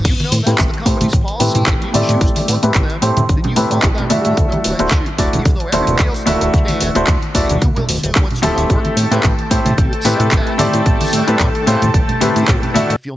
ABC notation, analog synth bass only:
X:1
M:4/4
L:1/16
Q:"Swing 16ths" 1/4=111
K:Ador
V:1 name="Analog synth bass" clef=bass
A,,, z A,, A,, A,,, z A,, A,, A,,, z A,, A,, A,,, z A,, A,, | A,,, z A,, A,, A,,, z A,, A,, A,,, z A,, A,, A,,, z A,, A,, | D,, z D,,, D,,, D,, z D,,, D,,, D,, z D,,, D,,, D,, z D,,, D,,, | D,, z D,,, D,,, D,, z D,,, D,,, D,, z D,,, D,,, D,, z D,,, D,,, |
A,,, z A,, A,, A,,, z A,, A,, A,,, z A,, A,, A,,, z A,, A,, | A,,, z A,, A,, A,,, z A,, A,, A,,, z A,, A,, A,,, z A,, A,, |]